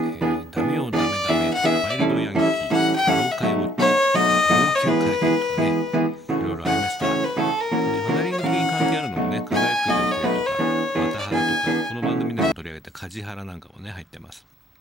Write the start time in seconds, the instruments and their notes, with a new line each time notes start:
0.21 hollow-body jazz guitar E3 B3 D4 G#4
0.56 hollow-body jazz guitar E3 B3 D4 G#4
0.93 hollow-body jazz guitar E3 B3 D4 G#4, fiddle D5
1.29 hollow-body jazz guitar E3 B3 D4 G#4, fiddle E5
1.53 fiddle F#5
1.64 hollow-body jazz guitar E3 B3 D4 G#4, fiddle E5
1.90 fiddle D5
1.99 hollow-body jazz guitar A2 E3 G3 C#4 E4 A4
2.35 hollow-body jazz guitar A2 E3 G3 C#4 E4 A4
2.39 fiddle E5
2.70 hollow-body jazz guitar A2 E3 G3 C#4 E4 A4, fiddle F#5
2.96 fiddle G5
3.07 hollow-body jazz guitar A2 E3 G3 C#4 E4 A4, fiddle F#5
3.32 fiddle E5
3.42 hollow-body jazz guitar B2 F#3 A3 D#4 F#4
3.78 hollow-body jazz guitar B2 F#3 A3 D#4 F#4, fiddle C#5
4.14 hollow-body jazz guitar B2 F#3 A3 D#4 F#4, fiddle D#5
4.50 hollow-body jazz guitar B2 F#3 A3 D#4 F#4
4.75 fiddle C#5
4.86 hollow-body jazz guitar E3 G#3 B3 E4 G#4, fiddle B4
5.22 hollow-body jazz guitar E3 G#3 B3 E4 G#4
5.57 hollow-body jazz guitar E3 G#3 B3 E4 G#4
5.93 hollow-body jazz guitar E3 G#3 B3 E4 G#4
6.29 hollow-body jazz guitar A2 C#3 E3 A3 C#4 F#4
6.65 hollow-body jazz guitar A2 C#3 E3 A3 C#4 F#4, fiddle F#5
7.01 hollow-body jazz guitar A2 C#3 E3 A3 C#4 F#4, fiddle C#5
7.24 fiddle B4
7.37 hollow-body jazz guitar A2 C#3 E3 A3 C#4 F#4, fiddle A4
7.60 fiddle A#4
7.72 hollow-body jazz guitar A#2 E3 A#3 C#4 F#4 A#4
8.08 hollow-body jazz guitar A#2 E3 A#3 C#4 F#4 A#4
8.32 fiddle C#5
8.40 hollow-body jazz guitar A#2 E3 A#3, fiddle F5
8.44 hollow-body jazz guitar C#4 F#4 A#4, fiddle F#5
8.80 hollow-body jazz guitar A#2 E3 A#3 C#4 F#4 A#4
9.16 hollow-body jazz guitar B2 F#3 A3 D#4 F#4
9.51 hollow-body jazz guitar B2 F#3 A3 D#4 F#4
9.55 fiddle G#5
9.88 hollow-body jazz guitar B2 F#3 A3 D#4 F#4, fiddle D#5
10.12 fiddle C#5
10.23 hollow-body jazz guitar B2 F#3 A3 D#4 F#4, fiddle B4
10.46 fiddle C#5
10.59 hollow-body jazz guitar E3 B3 D4 G#4
10.95 hollow-body jazz guitar E3 B3 D4 G#4
11.19 fiddle D5
11.31 hollow-body jazz guitar E3 B3 D4 G#4, fiddle G#5
11.66 hollow-body jazz guitar E3 B3 D4 G#4
12.02 hollow-body jazz guitar A2 C#3 E3 A3 C#4 F#4
12.38 hollow-body jazz guitar A2 C#3 E3 A3 C#4 F#4, fiddle E5